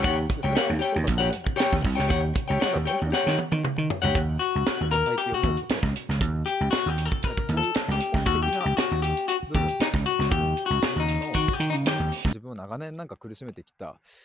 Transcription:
<<
  \new Staff \with { instrumentName = "Clean electric guitar" } { \time 4/4 \key ees \mixolydian \tempo 4 = 117 <g' des'' fis''>16 r8 <g' des'' g''>16 <g' des'' fis''>16 r16 <g' des'' g''>16 r8 <g' des'' fis''>16 r8 <g' des'' g''>16 r8 <g' des'' g''>16 | <g' des'' fis''>16 r8 <g' des'' g''>16 <g' des'' fis''>16 r16 <g' des'' g''>16 r16 <g' des'' fis''>8 r4 r16 <g' des'' fis''>16 | r8 ges'4 bes'8 \tuplet 3/2 { g'8 ges'8. r16 } r4 | r8 g'8 \tuplet 3/2 { ges'8 g'8 a'8 bes'4 a'8~ a'8 g'4 } |
\tuplet 3/2 { ges'8 g'8 g'8 } ges'8 g'8 ges'8 g'8 ees'8 ges'8 | \tuplet 3/2 { g'4 ges'8~ ges'8 ees'4 ges'8 g'8 ees'8 } g'8 r8 | }
  \new Staff \with { instrumentName = "Slap bass" } { \clef bass \time 4/4 \key ees \mixolydian ees,8 r16 des,16 r16 ees,16 r16 ees,16 bes,,8 r8. ees,16 c,16 des,16 | ees,8 r16 des,16 r16 ees,16 r16 ees,16 r16 ees16 r16 ees16 r16 ees16 r16 des,16 | ees,8 r16 des,16 r16 ees,8 r8. ees,16 r8 des,16 r16 des,16 | ees,8 r16 des,16 r16 ees,8 r8. ees,16 r8 des,16 r16 des,16 |
ees,8 r16 des,16 r16 ees,8 r8. ees,16 r8 des,16 r16 des,16 | ees,8 r16 des,16 r16 ees,8 r16 ees16 r16 ees16 des16 ees16 ees,16 r16 des,16 | }
  \new DrumStaff \with { instrumentName = "Drums" } \drummode { \time 4/4 <hh bd>8 <hh bd>8 <hh sn>8 hh8 <hh bd>8 hh16 bd16 <hh sn>16 <bd sn>16 <hho bd>16 sn16 | <hh bd>8 <hh bd>8 <hh sn>8 hh8 sn16 sn16 tommh16 tommh16 toml8 tomfh16 tomfh16 | <hh bd>8 hh8 <hh sn>8 hh16 hh16 hh8 <hh bd>16 hh16 <hh sn>16 <bd sn>16 hh16 sn16 | <hh bd>8 hh8 <hh sn>8 hh16 bd16 <hh bd>16 bd16 hh16 hh16 <hh sn>16 sn16 hh16 <bd sn>16 |
<hh bd>8 hh8 <hh sn>8 hh16 hh16 hh8 <hh bd>16 hh16 <hh sn>16 <bd sn>16 hh16 sn16 | <hh bd>8 hh8 <hh sn>8 hh16 hh16 <hh bd>16 bd16 hh16 hh16 <hh sn>8 hho16 <bd sn>16 | }
>>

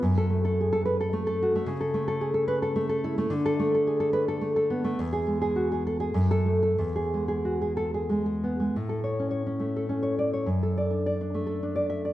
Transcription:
\new Staff \with { instrumentName = "Nylon-string guitar" } { \time 3/4 \key fis \minor \tempo 4 = 106 << { r4. b'16 r4 r16 | \key a \major r4. b'16 r4 r16 | r4. b'16 r4 r16 | r4. a'16 r8 a'8 r16 |
r4. a'16 r4 r16 | r2 r8 d''16 r16 | r2 r8 e''16 r16 | } \\ { fis,16 a'16 a16 a'16 gis'16 a'8 a'16 a16 a'16 fis'16 a16 | cis16 a'16 a16 a'16 gis'16 a'8 a'16 a16 a'16 e'16 a16 | d16 a'16 a16 a'16 gis'16 a'8 a'16 a16 a'16 b16 a16 | e,16 gis'16 gis16 gis'16 fis'16 gis'8 gis'16 fis,8 a16 a'16 |
e,16 gis'16 gis16 gis'16 fis'16 gis'8 gis'16 gis16 gis'16 b16 gis16 | a,16 a'16 cis''16 cis'16 cis''16 cis'16 a16 a'16 cis'16 cis''8 cis''16 | fis,16 a'16 d''16 d'16 d''16 d'16 a16 a'16 d'16 d''8 d''16 | } >> }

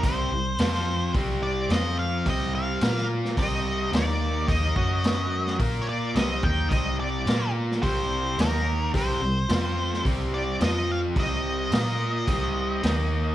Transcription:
<<
  \new Staff \with { instrumentName = "Lead electric guitar" } { \time 4/4 \key c \minor \tempo 4 = 108 c''2 r8 d''8 ees''8 f''8 | ees''8 f''4 r8 ees''4 d''4 | ees''2 r16. des''32 d''8 ees''8 g''8 | ees''8 d''4 r8 c''4 bes'4 |
c''2 r8 d''8 ees''8 f''8 | ees''1 | }
  \new Staff \with { instrumentName = "Overdriven electric guitar" } { \time 4/4 \key c \minor <c g c'>8 <c g>8 <f c' f'>4 <c g c'>4 <f c' f'>4 | <c g c'>4 <bes f' bes'>4 <c g c'>4 <ees bes ees'>4 | <ees bes ees'>8 <fis cis' fis'>4. <bes f' bes'>4 <c g c'>8 <ees bes ees'>8 | <c g c'>4 <bes f' bes'>4 <c g c'>4 <ees bes ees'>4 |
<c g c'>8 <c g>8 <f c' f'>4 <c g c'>4 <f c' f'>4 | <c g c'>4 <bes f' bes'>4 <c g c'>4 <ees bes ees'>4 | }
  \new Staff \with { instrumentName = "Fingered electric bass" } { \clef bass \time 4/4 \key c \minor c,8 c,8 f,4 c,4 f,4 | c,4 bes,4 c,4 ees,4 | ees,8 fis,4. bes,4 c,8 ees,8 | c,4 bes,4 c,4 ees,4 |
c,8 c,8 f,4 c,4 f,4 | c,4 bes,4 c,4 ees,4 | }
  \new DrumStaff \with { instrumentName = "Drums" } \drummode { \time 4/4 <hho bd>4 <hho sn>16 sn8. <hho bd>4 <hho sn>4 | <hho bd>4 <hho sn>16 sn8 sn16 <hho bd>4 <hho sn>4 | <hho bd>8 bd8 <hho sn>8. sn16 <hho bd>4 <hho sn>8 bd8 | <hho bd>4 <hho sn>8. sn16 <hho bd>4 <hho sn>4 |
<hho bd>4 <hho sn>8. sn16 <hho bd>4 <hho sn>4 | <hho bd>4 <hho sn>4 <hho bd>4 <hho sn>4 | }
>>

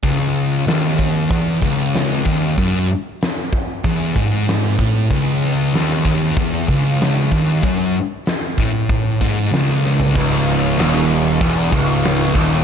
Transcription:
<<
  \new Staff \with { instrumentName = "Distorted electric guitar" } { \clef bass \time 4/4 \key cis \minor \tempo 4 = 95 cis,4 dis,4 e,8 cis,4 dis,8 | fis,8 r4. e,8 gis,4 a,8 | cis,4 dis,4 e,8 cis,4 dis,8 | fis,8 r4 a,4 gis,8 cis,4 |
cis,4 dis,4 e,8 cis,4 dis,8 | }
  \new Staff \with { instrumentName = "Distorted electric guitar" } { \clef bass \time 4/4 \key cis \minor cis,4 dis,4 e,8 cis,4 dis,8 | fis,8 r4. e,8 gis,4 a,8 | cis,4 dis,4 e,8 cis,4 dis,8 | fis,8 r4 a,4 gis,8 cis,4 |
cis,4 dis,4 e,8 cis,4 dis,8 | }
  \new Staff \with { instrumentName = "Distorted electric guitar" } { \clef bass \time 4/4 \key cis \minor r1 | r1 | r1 | r1 |
cis,4 dis,4 e,8 cis,4 dis,8 | }
  \new Staff \with { instrumentName = "Picked electric bass" } { \clef bass \time 4/4 \key cis \minor r1 | r1 | r1 | r1 |
cis,,4 dis,,4 e,,8 cis,,4 dis,,8 | }
  \new DrumStaff \with { instrumentName = "Drums" } \drummode { \time 4/4 <hho bd>4 <hho sn>8 bd8 <hho bd>8 bd8 <hho sn>8 bd8 | <hho bd>4 <hho sn>8 bd8 <hho bd>8 bd8 <hho sn>8 bd8 | <hho bd>8 sn8 <hho sn>8 bd8 <hho bd>8 bd8 <hho sn>8 bd8 | <hho bd>4 <hho sn>8 bd8 <hho bd>8 bd8 <hho sn>8 sn16 tomfh16 |
<cymc bd>8 hho8 <hho sn>8 hho8 <hho bd>8 <hho bd>8 <hho sn>8 <hho bd>8 | }
>>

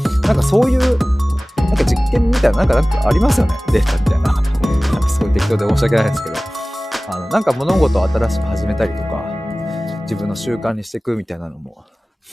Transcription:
<<
  \new Staff \with { instrumentName = "Synth bell" } { \time 4/4 \key cis \minor \tempo 4 = 157 e'''8 bis''8 cis'''8 cis'''4 dis'''8 cis'''4 | gis''8. fis''16 gis''4 r8 bis''8 bis''8 gis''8 | bis''8 gis''8 bis''8 bis''4 cis'''8 dis'''8 r8 | cis'''8. bis''16 cis'''4 r8 e'''8 e'''8 cis'''8 |
e'''8 bis''8 cis'''8 cis'''4 dis'''8 cis'''4 | cis'''2. r4 | r1 | }
  \new Staff \with { instrumentName = "Flute section" } { \time 4/4 \key cis \minor << { r1 | <bis fis''>1~ | <bis fis''>1 | <cis' e''>1~ |
<cis' e''>1 | <cis' gis' e''>1~ | <cis' gis' e''>1 | } \\ { r1 | gis'1~ | gis'1~ | gis'1~ |
gis'1 | r1 | r1 | } >> }
  \new Staff \with { instrumentName = "String section" } { \clef bass \time 4/4 \key cis \minor r1 | <bis, dis fis>8. r2. r16 | r1 | <gis, cis e>8. r2. r16 |
r1 | <cis, gis, e>1~ | <cis, gis, e>1 | }
  \new Staff \with { instrumentName = "808-style bass" } { \clef bass \time 4/4 \key cis \minor cis,8 cis4 cis,4 cis,4 r8 | gis,,8. gis,,8. gis,,4~ gis,,16 gis,,4~ gis,,16 | gis,,8 dis,8 r8 gis,,4 dis,8 gis,,4 | cis,8. cis,8. cis,8 gis,8. cis4~ cis16 |
r1 | cis,1 | r1 | }
  \new DrumStaff \with { instrumentName = "Drums" } \drummode { \time 4/4 <hh bd>16 hh16 <hc hh bd>16 <hh bd>16 hh16 hh16 <hho bd>8 <hc hh>16 hh16 <hh bd>8 hh16 hh16 hh16 hh16 | <hh bd>16 hh16 <hc hh>16 <hh bd>16 hh16 hh16 bd8 <hc hh>16 hh16 hh16 bd16 hh16 hh16 hh16 hh16 | <hh bd>16 hh16 <hc hh bd>16 <hh bd>16 hh16 hh16 <hho bd>8 <hc hh>16 hh16 <hh bd>8 <hh bd>16 hh16 hh16 hh16 | <hh bd>16 hh16 <hc hh>16 <hh bd>16 hh16 hh16 bd8 <hc hh>16 hh16 hh16 bd16 hh16 hh16 hh16 hh16 |
hh16 hh16 <hc hh>16 hh16 hh16 hh16 hho8 <hc hh>16 hh16 hh8 hh16 hh16 hh16 hh16 | <cymc bd>4 r4 r4 r4 | r4 r4 r4 r4 | }
>>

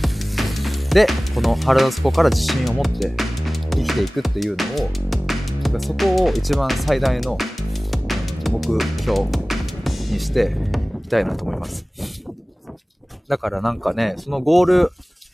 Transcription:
<<
  \new Staff \with { instrumentName = "Detuned saw bass" } { \clef bass \time 4/4 \key fis \major \tempo 4 = 171 gis,,4. cis,4 r8 cis,4 | dis,4 r8 dis,4 dis,4 ais,,8~ | ais,,4. dis,4. cis,8 r8 | r4. fis,,4 fis,,4 cis,8~ |
cis,4. fis,,4 r8 fis,,4 | gis,,4 r8 gis,,4 gis,,4 dis,8~ | dis,4. gis,,4. fis,,8 r8 | gis,,2. r4 |
r1 | }
  \new DrumStaff \with { instrumentName = "Drums" } \drummode { \time 4/4 <hh bd>8 hh8 <hh sn>8 hh16 sn16 hh8 <hh bd>8 <hh sn>16 bd16 hh8 | <hh bd>8 hh8 <hh sn>8 hh8 hh8 <hh bd>8 <hh sn>8 hh8 | <hh bd>8 hh8 <hh sn>8 hh16 sn16 hh8 <hh bd>8 <hh sn>16 bd16 hh8 | <hh bd>8 hh8 <hh sn>8 hh8 hh8 <hh bd>8 <hh sn>8 hh8 |
<hh bd>8 hh8 <hh sn>8 hh16 sn16 hh8 <hh bd>8 <hh sn>16 bd16 hh8 | <hh bd>8 hh8 <hh sn>8 hh8 hh8 <hh bd>8 <hh sn>8 hh8 | <hh bd>8 hh8 <hh sn>8 hh16 sn16 hh8 <hh bd>8 <hh sn>16 bd16 hh8 | <cymc bd>4 r4 toml16 tomfh16 bd8 r4 |
r4 r4 r4 r4 | }
>>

